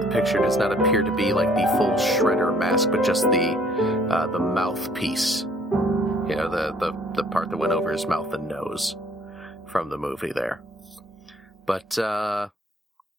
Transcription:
Already playing: C2 A3 E5
0.14 D5
0.36 E4 G4 C5
0.77 D2 B4
1.20 C5
1.27 A2
1.36 D5
1.47 D#5
1.56 F#5
1.63 G5
1.71 C4 D#4 F#4 F#5
1.80 D#5
1.89 D5
1.98 C5
2.09 B4
2.20 C4 D#4 F#4 A4
2.70 C4 B4
2.97 C5
3.22 C4 D#4 F#4 B4
3.78 A2 A4
4.38 C4 D#4 F#4
5.06 C4
5.71 G1 D2 G4
7.61 G4 B4
7.65 D5

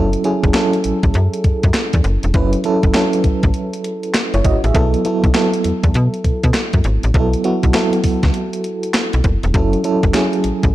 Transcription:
Already playing: F#1 F#3 C#4 E4 A4
0.13 closed hi-hat
0.24 F#3 C#4 E4 G#4, closed hi-hat
0.44 F#1, kick, closed hi-hat
0.54 F#3 C#4 E4 A4, snare, clap, closed hi-hat
0.73 closed hi-hat
0.84 A1, closed hi-hat
1.03 A1, kick, closed hi-hat
1.14 F#2, closed hi-hat
1.33 closed hi-hat
1.44 F#2, kick, closed hi-hat
1.63 F#2, kick, closed hi-hat
1.74 snare, clap, closed hi-hat
1.93 E2, kick, closed hi-hat
2.04 F#1, closed hi-hat
2.23 E1, closed hi-hat
2.34 F#1 F#3 C#4 E4 B4, kick, closed hi-hat
2.53 closed hi-hat
2.64 F#3 C#4 E4 A4, closed hi-hat
2.83 F#1, kick, closed hi-hat
2.94 F#3 C#4 E4 A4, snare, clap, closed hi-hat
3.13 closed hi-hat
3.24 A1, kick, closed hi-hat
3.43 A1, kick, closed hi-hat
3.54 closed hi-hat
3.73 closed hi-hat
3.84 closed hi-hat
4.03 closed hi-hat
4.14 snare, clap, closed hi-hat
4.34 F#1 E4 C#5, closed hi-hat
4.44 G#1 F#4 D#5, kick, closed hi-hat
4.64 A1 G#4 E5, closed hi-hat
4.75 B1 F#3 B3 E4 A4, kick, closed hi-hat
4.94 closed hi-hat
5.05 F#3 B3 E4 A4, closed hi-hat
5.24 B1, kick, closed hi-hat
5.34 F#3 B3 E4 A4, snare, clap, closed hi-hat
5.54 closed hi-hat
5.64 E2, closed hi-hat
5.83 E2, kick, closed hi-hat
5.94 B2, closed hi-hat
6.14 closed hi-hat
6.24 B2, kick, closed hi-hat
6.43 B2, kick, closed hi-hat
6.54 snare, clap, closed hi-hat
6.73 F#2, kick, closed hi-hat
6.84 G#1, closed hi-hat
7.03 A1, closed hi-hat
7.14 B1 F#3 B3 E4 A4, kick, closed hi-hat
7.33 closed hi-hat
7.44 F#3 B3 E4 F#4, closed hi-hat
7.63 B1, kick, closed hi-hat
7.74 F#3 B3 E4 A4, snare, clap, closed hi-hat
7.93 closed hi-hat
8.04 C#2, kick, open hi-hat
8.23 C#2, kick, snare, closed hi-hat
8.34 closed hi-hat
8.53 closed hi-hat
8.64 closed hi-hat
8.83 closed hi-hat
8.94 snare, clap, closed hi-hat
9.13 B1, closed hi-hat
9.24 F#1, kick, closed hi-hat
9.43 E1, closed hi-hat
9.54 F#1 F#3 C#4 E4 A4, kick, closed hi-hat
9.73 closed hi-hat
9.84 F#3 C#4 E4 A4, closed hi-hat
10.03 F#1, kick, closed hi-hat
10.14 F#3 C#4 E4 G#4, snare, clap, closed hi-hat
10.33 closed hi-hat
10.44 A1, closed hi-hat
10.63 A1, kick, closed hi-hat

